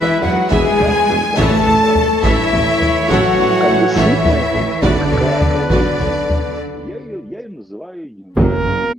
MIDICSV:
0, 0, Header, 1, 13, 480
1, 0, Start_track
1, 0, Key_signature, 3, "major"
1, 0, Tempo, 575816
1, 1152, Time_signature, 12, 3, 24, 8
1, 4031, Tempo, 588235
1, 7376, End_track
2, 0, Start_track
2, 0, Title_t, "Flute section"
2, 0, Program_c, 0, 73
2, 0, Note_on_c, 0, 76, 103
2, 177, Note_off_c, 0, 76, 0
2, 183, Note_on_c, 0, 78, 92
2, 424, Note_on_c, 0, 80, 110
2, 427, Note_off_c, 0, 78, 0
2, 1134, Note_off_c, 0, 80, 0
2, 1151, Note_on_c, 0, 81, 110
2, 1864, Note_on_c, 0, 76, 100
2, 1870, Note_off_c, 0, 81, 0
2, 2585, Note_off_c, 0, 76, 0
2, 2589, Note_on_c, 0, 78, 99
2, 3308, Note_off_c, 0, 78, 0
2, 3309, Note_on_c, 0, 76, 97
2, 4015, Note_off_c, 0, 76, 0
2, 4027, Note_on_c, 0, 74, 84
2, 4736, Note_off_c, 0, 74, 0
2, 4746, Note_on_c, 0, 74, 72
2, 5453, Note_off_c, 0, 74, 0
2, 7376, End_track
3, 0, Start_track
3, 0, Title_t, "Violin section"
3, 0, Program_c, 1, 48
3, 0, Note_on_c, 1, 76, 98
3, 188, Note_on_c, 1, 78, 77
3, 193, Note_off_c, 1, 76, 0
3, 425, Note_off_c, 1, 78, 0
3, 430, Note_on_c, 1, 80, 115
3, 1137, Note_off_c, 1, 80, 0
3, 1156, Note_on_c, 1, 81, 120
3, 1871, Note_on_c, 1, 76, 113
3, 1872, Note_off_c, 1, 81, 0
3, 2588, Note_off_c, 1, 76, 0
3, 2596, Note_on_c, 1, 78, 106
3, 3312, Note_off_c, 1, 78, 0
3, 3314, Note_on_c, 1, 76, 91
3, 4032, Note_off_c, 1, 76, 0
3, 4034, Note_on_c, 1, 74, 92
3, 4730, Note_off_c, 1, 74, 0
3, 4741, Note_on_c, 1, 74, 85
3, 5450, Note_off_c, 1, 74, 0
3, 7376, End_track
4, 0, Start_track
4, 0, Title_t, "Violin section"
4, 0, Program_c, 2, 48
4, 189, Note_on_c, 2, 71, 70
4, 193, Note_on_c, 2, 76, 74
4, 256, Note_off_c, 2, 71, 0
4, 259, Note_off_c, 2, 76, 0
4, 429, Note_on_c, 2, 71, 84
4, 433, Note_on_c, 2, 76, 99
4, 654, Note_off_c, 2, 71, 0
4, 656, Note_off_c, 2, 76, 0
4, 661, Note_on_c, 2, 74, 68
4, 666, Note_on_c, 2, 69, 86
4, 728, Note_off_c, 2, 74, 0
4, 733, Note_off_c, 2, 69, 0
4, 911, Note_on_c, 2, 71, 59
4, 911, Note_on_c, 2, 76, 66
4, 977, Note_off_c, 2, 71, 0
4, 977, Note_off_c, 2, 76, 0
4, 1141, Note_on_c, 2, 76, 97
4, 1142, Note_on_c, 2, 73, 107
4, 1369, Note_off_c, 2, 76, 0
4, 1370, Note_off_c, 2, 73, 0
4, 1377, Note_on_c, 2, 71, 56
4, 1377, Note_on_c, 2, 74, 59
4, 1443, Note_off_c, 2, 71, 0
4, 1444, Note_off_c, 2, 74, 0
4, 1868, Note_on_c, 2, 76, 87
4, 1869, Note_on_c, 2, 73, 90
4, 2092, Note_off_c, 2, 73, 0
4, 2092, Note_off_c, 2, 76, 0
4, 2109, Note_on_c, 2, 71, 63
4, 2109, Note_on_c, 2, 74, 66
4, 2175, Note_off_c, 2, 71, 0
4, 2176, Note_off_c, 2, 74, 0
4, 2590, Note_on_c, 2, 73, 90
4, 2590, Note_on_c, 2, 76, 96
4, 2812, Note_off_c, 2, 73, 0
4, 2812, Note_off_c, 2, 76, 0
4, 2830, Note_on_c, 2, 71, 58
4, 2835, Note_on_c, 2, 74, 60
4, 2897, Note_off_c, 2, 71, 0
4, 2902, Note_off_c, 2, 74, 0
4, 3071, Note_on_c, 2, 73, 60
4, 3071, Note_on_c, 2, 76, 72
4, 3137, Note_off_c, 2, 76, 0
4, 3138, Note_off_c, 2, 73, 0
4, 3318, Note_on_c, 2, 76, 86
4, 3320, Note_on_c, 2, 73, 98
4, 3536, Note_off_c, 2, 76, 0
4, 3537, Note_off_c, 2, 73, 0
4, 3550, Note_on_c, 2, 74, 73
4, 3553, Note_on_c, 2, 71, 67
4, 3616, Note_off_c, 2, 74, 0
4, 3619, Note_off_c, 2, 71, 0
4, 3786, Note_on_c, 2, 73, 56
4, 3791, Note_on_c, 2, 76, 53
4, 3853, Note_off_c, 2, 73, 0
4, 3858, Note_off_c, 2, 76, 0
4, 4020, Note_on_c, 2, 74, 91
4, 4023, Note_on_c, 2, 71, 95
4, 4245, Note_off_c, 2, 74, 0
4, 4246, Note_off_c, 2, 71, 0
4, 4256, Note_on_c, 2, 69, 51
4, 4256, Note_on_c, 2, 73, 47
4, 4321, Note_off_c, 2, 69, 0
4, 4321, Note_off_c, 2, 73, 0
4, 4737, Note_on_c, 2, 74, 77
4, 4738, Note_on_c, 2, 71, 75
4, 4962, Note_off_c, 2, 74, 0
4, 4963, Note_off_c, 2, 71, 0
4, 4981, Note_on_c, 2, 69, 52
4, 4981, Note_on_c, 2, 73, 43
4, 5046, Note_off_c, 2, 73, 0
4, 5047, Note_off_c, 2, 69, 0
4, 6916, Note_on_c, 2, 61, 65
4, 7376, Note_off_c, 2, 61, 0
4, 7376, End_track
5, 0, Start_track
5, 0, Title_t, "Trumpet"
5, 0, Program_c, 3, 56
5, 0, Note_on_c, 3, 71, 82
5, 887, Note_off_c, 3, 71, 0
5, 1154, Note_on_c, 3, 73, 84
5, 3997, Note_off_c, 3, 73, 0
5, 4026, Note_on_c, 3, 71, 76
5, 5431, Note_off_c, 3, 71, 0
5, 6921, Note_on_c, 3, 70, 83
5, 7376, Note_off_c, 3, 70, 0
5, 7376, End_track
6, 0, Start_track
6, 0, Title_t, "French horn section"
6, 0, Program_c, 4, 60
6, 0, Note_on_c, 4, 64, 120
6, 180, Note_on_c, 4, 66, 109
6, 183, Note_off_c, 4, 64, 0
6, 421, Note_off_c, 4, 66, 0
6, 429, Note_on_c, 4, 68, 116
6, 992, Note_off_c, 4, 68, 0
6, 1134, Note_on_c, 4, 69, 120
6, 1847, Note_off_c, 4, 69, 0
6, 1872, Note_on_c, 4, 64, 127
6, 2574, Note_on_c, 4, 66, 119
6, 2589, Note_off_c, 4, 64, 0
6, 3301, Note_off_c, 4, 66, 0
6, 3302, Note_on_c, 4, 64, 99
6, 4018, Note_on_c, 4, 62, 97
6, 4026, Note_off_c, 4, 64, 0
6, 4723, Note_off_c, 4, 62, 0
6, 4738, Note_on_c, 4, 62, 91
6, 5449, Note_off_c, 4, 62, 0
6, 6911, Note_on_c, 4, 58, 72
6, 7376, Note_off_c, 4, 58, 0
6, 7376, End_track
7, 0, Start_track
7, 0, Title_t, "Viola section"
7, 0, Program_c, 5, 48
7, 189, Note_on_c, 5, 68, 60
7, 191, Note_on_c, 5, 52, 68
7, 256, Note_off_c, 5, 68, 0
7, 257, Note_off_c, 5, 52, 0
7, 423, Note_on_c, 5, 52, 85
7, 424, Note_on_c, 5, 68, 88
7, 651, Note_off_c, 5, 52, 0
7, 651, Note_off_c, 5, 68, 0
7, 665, Note_on_c, 5, 52, 72
7, 665, Note_on_c, 5, 68, 76
7, 731, Note_off_c, 5, 52, 0
7, 732, Note_off_c, 5, 68, 0
7, 902, Note_on_c, 5, 52, 83
7, 904, Note_on_c, 5, 68, 79
7, 968, Note_off_c, 5, 52, 0
7, 971, Note_off_c, 5, 68, 0
7, 1149, Note_on_c, 5, 69, 93
7, 1150, Note_on_c, 5, 52, 116
7, 1374, Note_off_c, 5, 52, 0
7, 1374, Note_off_c, 5, 69, 0
7, 1390, Note_on_c, 5, 69, 65
7, 1391, Note_on_c, 5, 52, 70
7, 1457, Note_off_c, 5, 69, 0
7, 1458, Note_off_c, 5, 52, 0
7, 1862, Note_on_c, 5, 52, 88
7, 1864, Note_on_c, 5, 69, 89
7, 2089, Note_off_c, 5, 52, 0
7, 2089, Note_off_c, 5, 69, 0
7, 2107, Note_on_c, 5, 52, 65
7, 2108, Note_on_c, 5, 69, 68
7, 2173, Note_off_c, 5, 52, 0
7, 2175, Note_off_c, 5, 69, 0
7, 2577, Note_on_c, 5, 69, 90
7, 2579, Note_on_c, 5, 52, 78
7, 2805, Note_off_c, 5, 69, 0
7, 2806, Note_off_c, 5, 52, 0
7, 2826, Note_on_c, 5, 52, 63
7, 2826, Note_on_c, 5, 69, 51
7, 2892, Note_off_c, 5, 52, 0
7, 2893, Note_off_c, 5, 69, 0
7, 3063, Note_on_c, 5, 69, 55
7, 3065, Note_on_c, 5, 52, 60
7, 3130, Note_off_c, 5, 69, 0
7, 3131, Note_off_c, 5, 52, 0
7, 3300, Note_on_c, 5, 52, 96
7, 3301, Note_on_c, 5, 69, 88
7, 3527, Note_off_c, 5, 52, 0
7, 3527, Note_off_c, 5, 69, 0
7, 3540, Note_on_c, 5, 52, 66
7, 3541, Note_on_c, 5, 69, 68
7, 3607, Note_off_c, 5, 52, 0
7, 3608, Note_off_c, 5, 69, 0
7, 3779, Note_on_c, 5, 52, 61
7, 3782, Note_on_c, 5, 69, 70
7, 3846, Note_off_c, 5, 52, 0
7, 3849, Note_off_c, 5, 69, 0
7, 4025, Note_on_c, 5, 66, 93
7, 4027, Note_on_c, 5, 59, 77
7, 4248, Note_off_c, 5, 66, 0
7, 4249, Note_off_c, 5, 59, 0
7, 4270, Note_on_c, 5, 66, 54
7, 4272, Note_on_c, 5, 59, 48
7, 4335, Note_off_c, 5, 66, 0
7, 4337, Note_off_c, 5, 59, 0
7, 4738, Note_on_c, 5, 59, 75
7, 4738, Note_on_c, 5, 66, 75
7, 4963, Note_off_c, 5, 59, 0
7, 4963, Note_off_c, 5, 66, 0
7, 4978, Note_on_c, 5, 59, 43
7, 4979, Note_on_c, 5, 66, 49
7, 5044, Note_off_c, 5, 59, 0
7, 5044, Note_off_c, 5, 66, 0
7, 6917, Note_on_c, 5, 54, 58
7, 6918, Note_off_c, 5, 54, 0
7, 6918, Note_on_c, 5, 54, 77
7, 7137, Note_off_c, 5, 54, 0
7, 7150, Note_on_c, 5, 49, 49
7, 7215, Note_off_c, 5, 49, 0
7, 7376, End_track
8, 0, Start_track
8, 0, Title_t, "Trombone section"
8, 0, Program_c, 6, 61
8, 0, Note_on_c, 6, 52, 80
8, 0, Note_on_c, 6, 56, 79
8, 1111, Note_off_c, 6, 56, 0
8, 1113, Note_off_c, 6, 52, 0
8, 1149, Note_on_c, 6, 57, 95
8, 1152, Note_on_c, 6, 52, 103
8, 3889, Note_off_c, 6, 52, 0
8, 3889, Note_off_c, 6, 57, 0
8, 4031, Note_on_c, 6, 54, 83
8, 4033, Note_on_c, 6, 59, 79
8, 5434, Note_off_c, 6, 54, 0
8, 5435, Note_off_c, 6, 59, 0
8, 7376, End_track
9, 0, Start_track
9, 0, Title_t, "Cello section"
9, 0, Program_c, 7, 48
9, 0, Note_on_c, 7, 52, 96
9, 180, Note_off_c, 7, 52, 0
9, 191, Note_on_c, 7, 54, 97
9, 427, Note_off_c, 7, 54, 0
9, 434, Note_on_c, 7, 56, 104
9, 1154, Note_off_c, 7, 56, 0
9, 1154, Note_on_c, 7, 57, 110
9, 1857, Note_off_c, 7, 57, 0
9, 1875, Note_on_c, 7, 52, 93
9, 2590, Note_on_c, 7, 54, 89
9, 2591, Note_off_c, 7, 52, 0
9, 3294, Note_off_c, 7, 54, 0
9, 3307, Note_on_c, 7, 52, 88
9, 4029, Note_off_c, 7, 52, 0
9, 4030, Note_on_c, 7, 50, 95
9, 4731, Note_off_c, 7, 50, 0
9, 4741, Note_on_c, 7, 50, 75
9, 5450, Note_off_c, 7, 50, 0
9, 6923, Note_on_c, 7, 42, 74
9, 6988, Note_off_c, 7, 42, 0
9, 7156, Note_on_c, 7, 42, 46
9, 7221, Note_off_c, 7, 42, 0
9, 7376, End_track
10, 0, Start_track
10, 0, Title_t, "Timpani"
10, 0, Program_c, 8, 47
10, 1146, Note_on_c, 8, 45, 87
10, 1834, Note_off_c, 8, 45, 0
10, 7376, End_track
11, 0, Start_track
11, 0, Title_t, "Double bass section"
11, 0, Program_c, 10, 48
11, 193, Note_on_c, 10, 40, 67
11, 260, Note_off_c, 10, 40, 0
11, 427, Note_on_c, 10, 40, 88
11, 494, Note_off_c, 10, 40, 0
11, 672, Note_on_c, 10, 40, 67
11, 739, Note_off_c, 10, 40, 0
11, 907, Note_on_c, 10, 40, 66
11, 974, Note_off_c, 10, 40, 0
11, 1151, Note_on_c, 10, 33, 83
11, 1218, Note_off_c, 10, 33, 0
11, 1396, Note_on_c, 10, 33, 62
11, 1462, Note_off_c, 10, 33, 0
11, 1869, Note_on_c, 10, 33, 90
11, 1936, Note_off_c, 10, 33, 0
11, 2111, Note_on_c, 10, 33, 65
11, 2177, Note_off_c, 10, 33, 0
11, 2591, Note_on_c, 10, 33, 94
11, 2657, Note_off_c, 10, 33, 0
11, 2833, Note_on_c, 10, 33, 59
11, 2900, Note_off_c, 10, 33, 0
11, 3072, Note_on_c, 10, 33, 69
11, 3138, Note_off_c, 10, 33, 0
11, 3312, Note_on_c, 10, 33, 85
11, 3378, Note_off_c, 10, 33, 0
11, 3551, Note_on_c, 10, 33, 68
11, 3617, Note_off_c, 10, 33, 0
11, 3787, Note_on_c, 10, 33, 63
11, 3853, Note_off_c, 10, 33, 0
11, 4029, Note_on_c, 10, 35, 67
11, 4094, Note_off_c, 10, 35, 0
11, 4265, Note_on_c, 10, 35, 59
11, 4330, Note_off_c, 10, 35, 0
11, 4737, Note_on_c, 10, 35, 75
11, 4803, Note_off_c, 10, 35, 0
11, 4973, Note_on_c, 10, 35, 54
11, 5038, Note_off_c, 10, 35, 0
11, 6912, Note_on_c, 10, 30, 62
11, 6977, Note_off_c, 10, 30, 0
11, 7150, Note_on_c, 10, 30, 44
11, 7215, Note_off_c, 10, 30, 0
11, 7376, End_track
12, 0, Start_track
12, 0, Title_t, "Tuba"
12, 0, Program_c, 11, 58
12, 201, Note_on_c, 11, 28, 56
12, 295, Note_off_c, 11, 28, 0
12, 443, Note_on_c, 11, 28, 89
12, 537, Note_off_c, 11, 28, 0
12, 674, Note_on_c, 11, 28, 60
12, 770, Note_off_c, 11, 28, 0
12, 920, Note_on_c, 11, 28, 71
12, 1014, Note_off_c, 11, 28, 0
12, 1156, Note_on_c, 11, 33, 104
12, 1251, Note_off_c, 11, 33, 0
12, 1397, Note_on_c, 11, 33, 62
12, 1492, Note_off_c, 11, 33, 0
12, 1873, Note_on_c, 11, 33, 93
12, 1968, Note_off_c, 11, 33, 0
12, 2107, Note_on_c, 11, 33, 64
12, 2203, Note_off_c, 11, 33, 0
12, 2590, Note_on_c, 11, 33, 95
12, 2685, Note_off_c, 11, 33, 0
12, 2827, Note_on_c, 11, 33, 76
12, 2923, Note_off_c, 11, 33, 0
12, 3067, Note_on_c, 11, 33, 68
12, 3163, Note_off_c, 11, 33, 0
12, 3310, Note_on_c, 11, 33, 88
12, 3405, Note_off_c, 11, 33, 0
12, 3553, Note_on_c, 11, 33, 62
12, 3648, Note_off_c, 11, 33, 0
12, 3784, Note_on_c, 11, 33, 56
12, 3881, Note_off_c, 11, 33, 0
12, 4027, Note_on_c, 11, 35, 83
12, 4122, Note_off_c, 11, 35, 0
12, 4265, Note_on_c, 11, 35, 59
12, 4360, Note_off_c, 11, 35, 0
12, 4739, Note_on_c, 11, 35, 75
12, 4836, Note_off_c, 11, 35, 0
12, 4978, Note_on_c, 11, 35, 56
12, 5076, Note_off_c, 11, 35, 0
12, 6922, Note_on_c, 11, 30, 71
12, 7016, Note_off_c, 11, 30, 0
12, 7163, Note_on_c, 11, 30, 50
12, 7256, Note_off_c, 11, 30, 0
12, 7376, End_track
13, 0, Start_track
13, 0, Title_t, "Taiko and cinematic ensemble drums"
13, 431, Note_on_c, 9, 41, 71
13, 515, Note_off_c, 9, 41, 0
13, 670, Note_on_c, 9, 43, 60
13, 753, Note_off_c, 9, 43, 0
13, 1150, Note_on_c, 9, 41, 102
13, 1234, Note_off_c, 9, 41, 0
13, 1390, Note_on_c, 9, 43, 49
13, 1473, Note_off_c, 9, 43, 0
13, 1628, Note_on_c, 9, 43, 62
13, 1712, Note_off_c, 9, 43, 0
13, 1864, Note_on_c, 9, 41, 83
13, 1948, Note_off_c, 9, 41, 0
13, 2106, Note_on_c, 9, 43, 63
13, 2190, Note_off_c, 9, 43, 0
13, 2346, Note_on_c, 9, 43, 51
13, 2430, Note_off_c, 9, 43, 0
13, 2587, Note_on_c, 9, 41, 82
13, 2670, Note_off_c, 9, 41, 0
13, 3305, Note_on_c, 9, 41, 69
13, 3388, Note_off_c, 9, 41, 0
13, 3546, Note_on_c, 9, 43, 59
13, 3630, Note_off_c, 9, 43, 0
13, 4026, Note_on_c, 9, 41, 99
13, 4108, Note_off_c, 9, 41, 0
13, 4264, Note_on_c, 9, 43, 48
13, 4346, Note_off_c, 9, 43, 0
13, 4501, Note_on_c, 9, 43, 62
13, 4583, Note_off_c, 9, 43, 0
13, 4736, Note_on_c, 9, 41, 82
13, 4818, Note_off_c, 9, 41, 0
13, 4977, Note_on_c, 9, 43, 48
13, 5058, Note_off_c, 9, 43, 0
13, 5218, Note_on_c, 9, 43, 52
13, 5300, Note_off_c, 9, 43, 0
13, 6917, Note_on_c, 9, 41, 101
13, 6999, Note_off_c, 9, 41, 0
13, 7376, End_track
0, 0, End_of_file